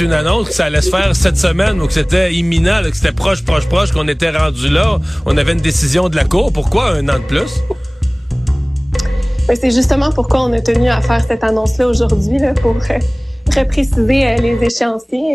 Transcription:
0.00 0.27 A#1 loud
0.12 cross-stick medium
0.12 closed hi-hat soft
0.29 kick medium
0.29 closed hi-hat medium
0.57 closed hi-hat soft
0.75 kick loud
0.75 closed hi-hat medium
1.03 1.20 B1 medium
1.03 closed hi-hat soft
1.19 1.63 C#2 medium
1.19 kick medium
1.19 closed hi-hat medium
1.48 closed hi-hat soft
1.66 2.08 F#1 medium
1.66 kick loud
1.66 cross-stick loud
1.66 closed hi-hat medium
1.94 closed hi-hat medium
2.11 kick medium
2.11 open hi-hat medium
2.56 2.99 G#1 medium
2.56 kick loud
2.56 closed hi-hat medium
2.84 closed hi-hat medium
3.02 3.44 A#1 medium
3.02 kick medium
3.02 closed hi-hat medium
3.30 closed hi-hat soft
3.47 3.90 B1 medium
3.47 kick medium
3.47 cross-stick medium
3.47 closed hi-hat medium
3.75 closed hi-hat soft
3.92 kick medium
3.92 closed hi-hat medium
4.39 kick loud
4.39 closed hi-hat loud
4.67 4.83 C#2 medium
4.67 closed hi-hat medium
4.83 5.26 D#2 medium
4.83 kick medium
4.83 closed hi-hat medium
5.12 closed hi-hat soft
5.29 5.71 G#1 medium
5.29 kick loud
5.29 cross-stick loud
5.29 closed hi-hat medium
5.58 closed hi-hat medium
5.75 kick medium
5.75 open hi-hat medium
6.03 closed hi-hat soft
6.20 6.62 F#1 loud
6.20 kick loud
6.20 closed hi-hat medium
6.48 closed hi-hat medium
6.65 7.07 G#1 medium
6.65 kick medium
6.65 closed hi-hat medium
6.95 closed hi-hat soft
7.12 7.53 A#1 medium
7.12 kick medium
7.12 cross-stick medium
7.12 closed hi-hat medium
7.39 cross-stick medium
7.39 closed hi-hat soft
7.56 kick medium
7.56 closed hi-hat medium
7.84 closed hi-hat soft
8.02 kick loud
8.02 closed hi-hat loud
8.31 8.46 B1 medium
8.31 closed hi-hat soft
8.47 8.89 C#2 medium
8.47 kick medium
8.47 closed hi-hat medium
8.76 closed hi-hat soft
8.93 9.34 F#1 medium
8.93 kick loud
8.93 cross-stick loud
8.93 closed hi-hat loud
9.23 closed hi-hat medium
9.39 kick loud
9.39 open hi-hat medium
9.84 10.25 G#1 medium
9.84 kick loud
9.84 closed hi-hat medium
10.11 closed hi-hat soft
10.29 10.70 A#1 medium
10.29 kick medium
10.29 closed hi-hat medium
10.58 closed hi-hat soft
10.75 11.16 B1 loud
10.75 kick medium
10.75 cross-stick loud
10.75 closed hi-hat medium
11.03 cross-stick medium
11.03 closed hi-hat soft
11.19 kick medium
11.19 closed hi-hat medium
11.48 closed hi-hat soft
11.65 kick loud
11.65 closed hi-hat loud
11.93 12.10 C#2 medium
11.93 closed hi-hat medium
12.09 12.52 D#2 medium
12.09 kick medium
12.09 closed hi-hat medium
12.39 closed hi-hat soft
12.55 12.97 G#1 medium
12.55 kick loud
12.55 cross-stick loud
12.55 closed hi-hat medium
12.85 closed hi-hat medium
13.01 kick loud
13.01 open hi-hat medium
13.46 13.88 F#1 medium
13.46 kick loud
13.46 closed hi-hat medium
13.74 closed hi-hat medium
13.92 14.33 G#1 medium
13.92 kick medium
13.92 closed hi-hat medium
14.21 closed hi-hat soft
14.37 14.70 A#1 medium
14.37 kick medium
14.37 cross-stick loud
14.37 closed hi-hat medium
14.65 closed hi-hat medium

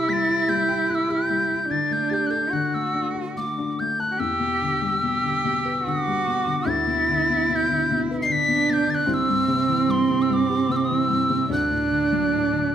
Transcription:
0.00 1.66 C3 medium
0.00 0.08 G3 soft
0.00 0.27 E4 medium
0.00 1.65 E4 medium
0.00 1.08 G4 medium
0.00 0.11 E6 medium
0.08 0.47 G3 medium
0.08 0.14 B6 medium
0.13 0.51 A6 medium
0.29 0.89 E4 soft
0.48 1.28 G3 medium
0.48 0.92 G6 medium
0.69 1.66 G5 soft
0.90 1.51 E4 medium
0.90 0.96 F#6 medium
0.95 1.12 E6 medium
1.09 1.67 G4 medium
1.09 1.73 G6 medium
1.29 1.68 G3 soft
1.52 1.70 E4 soft
1.69 2.49 D3 medium
1.69 2.52 D4 medium
1.69 1.94 A6 medium
1.90 2.49 A3 soft
1.90 2.11 G6 medium
2.10 2.50 G4 medium
2.10 2.28 G6 medium
2.10 2.15 A6 medium
2.27 2.50 A4 soft
2.27 2.32 F#6 medium
2.27 2.55 G6 medium
2.50 4.16 D3 medium
2.50 3.77 F#4 medium
2.50 2.65 F#6 medium
2.65 2.76 F#6 medium
2.74 3.35 A3 soft
2.74 3.09 E6 medium
2.94 3.57 D4 soft
3.15 4.16 F#4 soft
3.36 3.79 A3 soft
3.36 3.81 D6 medium
3.58 4.18 D4 soft
3.80 4.19 A3 medium
3.80 4.01 G6 medium
4.00 4.19 A5 soft
4.00 4.21 F#6 medium
4.12 4.19 F#4 medium
4.17 6.64 E2 medium
4.17 5.00 G4 medium
4.17 5.90 E6 medium
4.40 5.01 B2 soft
4.62 5.22 D3 soft
4.82 6.06 G3 soft
5.00 5.43 B2 medium
5.00 5.80 G4 medium
5.23 5.86 D3 soft
5.44 6.25 B2 medium
5.65 6.65 B4 soft
5.84 6.45 D3 soft
5.84 6.59 F#4 medium
5.89 6.71 D6 medium
6.08 6.66 G3 soft
6.27 6.66 B2 soft
6.47 6.67 D3 soft
6.59 6.66 F#4 medium
6.65 9.03 D2 medium
6.65 8.28 E4 medium
6.69 7.51 A6 medium
6.87 7.48 B2 soft
7.10 7.68 D3 medium
7.29 8.46 B3 soft
7.49 7.89 B2 medium
7.49 7.57 A6 medium
7.56 8.00 G6 medium
7.69 8.28 D3 soft
7.91 8.67 B2 medium
8.11 9.06 B4 soft
8.22 9.08 D4 loud
8.22 8.33 C7 medium
8.30 8.86 D3 medium
8.30 8.71 B6 loud
8.48 9.05 B3 medium
8.68 9.06 B2 soft
8.68 8.74 A6 medium
8.73 8.92 G6 medium
8.87 9.06 D3 medium
8.87 8.95 A6 medium
8.94 9.10 F#6 medium
9.06 11.47 C2 medium
9.06 11.50 C4 loud
9.06 9.15 F#6 medium
9.14 9.92 E6 loud
9.29 9.87 G2 soft
9.48 10.07 C3 medium
9.68 10.89 E3 soft
9.89 10.28 G2 medium
9.89 10.23 C6 medium
10.09 10.67 C3 soft
10.22 10.30 E6 medium
10.29 11.07 G2 medium
10.29 10.73 D6 medium
10.29 10.34 E6 medium
10.50 11.48 G4 soft
10.69 11.28 C3 medium
10.69 10.78 E6 medium
10.76 10.87 D6 medium
10.85 11.52 E6 medium
10.90 11.49 E3 soft
11.09 11.49 G2 soft
11.30 11.50 C3 medium
11.50 12.75 D2 medium
11.50 12.75 D4 medium
11.50 12.75 F#6 medium
11.70 12.31 A2 soft
11.90 12.52 D3 medium
12.12 12.75 F#3 soft
12.33 12.73 A2 soft
12.53 12.75 D3 soft

